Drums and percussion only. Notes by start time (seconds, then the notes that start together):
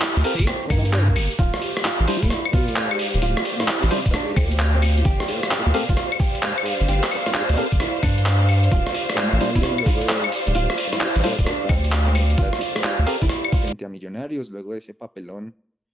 0.01 clap, closed hi-hat, shaker
0.16 open hi-hat, shaker
0.24 open hi-hat, shaker
0.39 kick, closed hi-hat, shaker
0.47 cross-stick, closed hi-hat, shaker
0.62 shaker
0.70 kick, open hi-hat, claves, shaker
0.85 closed hi-hat, shaker
0.93 clap, closed hi-hat, shaker
1.08 kick, shaker
1.16 open hi-hat, claves, shaker
1.31 closed hi-hat, shaker
1.39 kick, closed hi-hat, shaker
1.54 cross-stick, shaker
1.62 open hi-hat, shaker
1.77 cross-stick, closed hi-hat, shaker
1.85 clap, closed hi-hat, shaker
2.00 shaker
2.07 open hi-hat, shaker
2.22 kick, closed hi-hat, shaker
2.30 cross-stick, closed hi-hat, shaker
2.45 claves, shaker
2.53 kick, open hi-hat, shaker
2.68 closed hi-hat, shaker
2.76 clap, closed hi-hat, shaker
2.91 claves
2.99 open hi-hat, shaker
3.14 closed hi-hat, shaker
3.22 closed hi-hat, shaker
3.37 cross-stick, shaker
3.45 open hi-hat, shaker
3.60 cross-stick, closed hi-hat, shaker
3.68 clap, closed hi-hat, shaker
3.83 open hi-hat, shaker
3.91 open hi-hat, shaker
4.06 kick, closed hi-hat, shaker
4.14 cross-stick, closed hi-hat, shaker
4.29 shaker
4.36 kick, open hi-hat, claves, shaker
4.51 closed hi-hat, shaker
4.59 clap, closed hi-hat, shaker
4.82 open hi-hat, claves, shaker
4.97 closed hi-hat, shaker
5.05 kick, closed hi-hat, shaker
5.20 cross-stick, shaker
5.28 open hi-hat, shaker
5.43 cross-stick, closed hi-hat, shaker
5.51 clap, closed hi-hat, shaker
5.66 shaker
5.74 open hi-hat, shaker
5.89 kick, closed hi-hat, shaker
5.97 cross-stick, closed hi-hat, shaker
6.12 claves, shaker
6.20 kick, open hi-hat, shaker
6.35 closed hi-hat, shaker
6.43 clap, closed hi-hat, shaker
6.58 claves
6.66 open hi-hat, shaker
6.81 closed hi-hat, shaker
6.88 closed hi-hat, shaker
7.03 cross-stick, clap, shaker
7.11 open hi-hat, claves, shaker
7.26 cross-stick, closed hi-hat, shaker
7.34 clap, closed hi-hat, shaker
7.49 open hi-hat, shaker
7.57 open hi-hat, shaker
7.72 kick, closed hi-hat, shaker
7.80 cross-stick, closed hi-hat, shaker
7.95 shaker
8.03 kick, open hi-hat, claves, shaker
8.18 closed hi-hat, shaker
8.26 clap, closed hi-hat, shaker
8.49 open hi-hat, claves, shaker
8.64 closed hi-hat, shaker
8.72 kick, closed hi-hat, shaker
8.87 cross-stick, shaker
8.94 open hi-hat, shaker
9.10 cross-stick, closed hi-hat, shaker
9.17 clap, closed hi-hat, shaker
9.32 shaker
9.40 open hi-hat, shaker
9.55 kick, closed hi-hat, shaker
9.63 cross-stick, closed hi-hat, shaker
9.78 claves, shaker
9.86 kick, open hi-hat, shaker
10.01 closed hi-hat, shaker
10.09 clap, closed hi-hat, shaker
10.24 claves
10.32 open hi-hat, shaker
10.47 closed hi-hat, shaker
10.55 closed hi-hat, shaker
10.70 cross-stick, shaker
10.78 open hi-hat, shaker
10.93 cross-stick, closed hi-hat, shaker
11.01 clap, closed hi-hat, shaker
11.16 open hi-hat, shaker
11.24 open hi-hat, shaker
11.38 kick, closed hi-hat, shaker
11.46 cross-stick, closed hi-hat, shaker
11.61 shaker
11.69 kick, open hi-hat, claves, shaker
11.84 closed hi-hat, shaker
11.92 clap, closed hi-hat, shaker
12.15 open hi-hat, claves, shaker
12.30 closed hi-hat, shaker
12.38 kick, closed hi-hat, shaker
12.53 cross-stick, shaker
12.61 open hi-hat, shaker
12.76 cross-stick, closed hi-hat, shaker
12.84 clap, closed hi-hat, shaker
12.99 shaker
13.07 open hi-hat, shaker
13.22 kick, closed hi-hat, shaker
13.29 cross-stick, closed hi-hat, shaker
13.45 claves, shaker
13.52 kick, open hi-hat, shaker
13.68 closed hi-hat, shaker